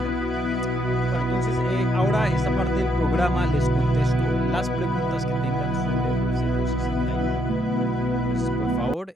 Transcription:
Already playing: B1 B2 B3 E4 B4
1.56 B2
2.02 D3
7.49 A3

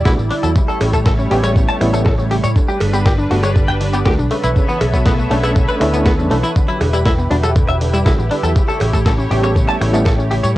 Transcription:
Already playing: G3 E4 D5
0.05 B1 D3 G3 B3 D4 E4 F#4, kick, snare, closed hi-hat, tambourine, cowbell
0.18 A1 B3, tambourine
0.31 D3 D4, open hi-hat
0.43 E2 F#3 A4, closed hi-hat, tambourine
0.56 C#3 A3 C#5, kick, closed hi-hat, tambourine
0.68 G3 A4, tambourine
0.81 A1 C#3, finger snap, open hi-hat, cowbell
0.93 A3 A4, kick, closed hi-hat, tambourine
1.06 C#3 A4, kick, snare, closed hi-hat, tambourine
1.18 C#4, tambourine
1.30 A1 C#3 G3 B3 C#4 G4, open hi-hat
1.43 G3 C#5, finger snap, closed hi-hat, tambourine, cowbell
1.56 C#3, kick, closed hi-hat, tambourine
1.68 G3 A5, tambourine
1.81 A1 C#3 G3 B3 C#4 E4, finger snap, open hi-hat
1.93 G3 A3 B3 C#4 E4 A4, closed hi-hat, tambourine
2.05 C#3 A4, kick, snare, closed hi-hat, tambourine, cowbell
2.18 C#4, tambourine
2.31 C#3 G4, open hi-hat
2.43 A2 G3 C#5, closed hi-hat, tambourine
2.56 D3 G3 D4 B4, kick, closed hi-hat, tambourine
2.68 G3 G4, tambourine
2.80 G1 D3, finger snap, open hi-hat, cowbell
2.93 B3 G4, closed hi-hat, tambourine
3.06 D3 G4, kick, snare, closed hi-hat, tambourine
3.18 D4, tambourine
3.31 G1 D3 A3 B3 D4 F#4, open hi-hat
3.43 G3 C#5, finger snap, closed hi-hat, tambourine, cowbell
3.56 D3, kick, closed hi-hat, tambourine
3.68 G1 G3 G5, tambourine
3.81 D3, open hi-hat
3.93 B3 G4, closed hi-hat, tambourine
4.05 D2 D3 A3 B3 D4 F#4 G4, kick, snare, closed hi-hat, tambourine, cowbell
4.19 B1 D4, tambourine
4.31 C#3 A3 B3 A4 B4 C#5 E5, open hi-hat
4.43 B1 E3 E4, closed hi-hat, tambourine
4.56 C#3, kick, closed hi-hat, tambourine
4.69 E3 B3, tambourine
4.81 B1 C#3, finger snap, open hi-hat, cowbell
4.93 F#3 B3, kick, closed hi-hat, tambourine
5.05 C#3 B3, kick, snare, closed hi-hat, tambourine
5.19 A3, tambourine
5.31 B1 C#3 A3 C#4 D4 A4, open hi-hat
5.43 E3 E4, finger snap, closed hi-hat, tambourine, cowbell
5.56 C#3, kick, closed hi-hat, tambourine
5.68 E3 B4, tambourine
5.80 D2 C#3 A3 C#4 D4 E4, finger snap, open hi-hat
5.93 E3 B3, closed hi-hat, tambourine
6.06 B3, kick, snare, closed hi-hat, tambourine, cowbell
6.18 E2 C#3 A3 C#4 D4 A4, tambourine
6.30 B1 E3 A3 C#4 D4 E4, open hi-hat
6.43 E3 E4, closed hi-hat, tambourine
6.56 D3 E4 G4, kick, closed hi-hat, tambourine
6.68 F#3 E4, tambourine
6.81 E1 D3, finger snap, open hi-hat, cowbell
6.93 G3 E4, closed hi-hat, tambourine
7.05 D3 E4, kick, snare, closed hi-hat, tambourine
7.18 B3, tambourine
7.30 E1 D3 G3 B3 D4 F#4, open hi-hat
7.43 F#3 A4, finger snap, closed hi-hat, tambourine, cowbell
7.56 D3, kick, closed hi-hat, tambourine
7.68 E1 F#3 E5, tambourine
7.81 D3, open hi-hat
7.93 G3 E4, closed hi-hat, tambourine
8.05 B1 D3 G3 B3 D4 E4 F#4, kick, snare, closed hi-hat, tambourine, cowbell
8.18 A1 B3, tambourine
8.31 D3 D4, open hi-hat
8.43 E2 F#3 A4, closed hi-hat, tambourine
8.56 C#3 A3 C#5, kick, closed hi-hat, tambourine
8.68 G3 A4, tambourine
8.80 A1 C#3, finger snap, open hi-hat, cowbell
8.93 A3 A4, kick, closed hi-hat, tambourine
9.06 C#3 A4, kick, snare, closed hi-hat, tambourine
9.18 C#4, tambourine
9.30 A1 C#3 G3 B3 C#4 G4, open hi-hat
9.43 G3 C#5, finger snap, closed hi-hat, tambourine, cowbell
9.55 C#3, kick, closed hi-hat, tambourine
9.68 G3 A5, tambourine
9.80 A1 C#3 G3 B3 C#4 E4, finger snap, open hi-hat
9.93 G3 A3 B3 C#4 E4 A4, closed hi-hat, tambourine
10.05 C#3 A4, kick, snare, closed hi-hat, tambourine, cowbell
10.18 C#4, tambourine
10.31 C#3 G4, open hi-hat
10.43 A2 G3 C#5, closed hi-hat, tambourine

